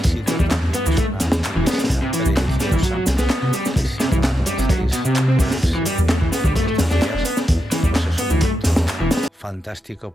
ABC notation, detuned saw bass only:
X:1
M:4/4
L:1/16
Q:1/4=129
K:Em
V:1 name="Detuned saw bass" clef=bass
E,, z2 E,,3 z D,, z2 E,, E,, z E,,, z2 | C,, z2 C,,3 z G,,, z2 C,, C,, z C, z2 | C,, z2 C,,3 z G,,, z C,, z C,3 C,, z | E,, z2 E,,3 z D,, z2 E,, E,, z E,,, z2 |
E,, z2 E,,3 z D,, z2 E,, E,, z E,,, z2 |]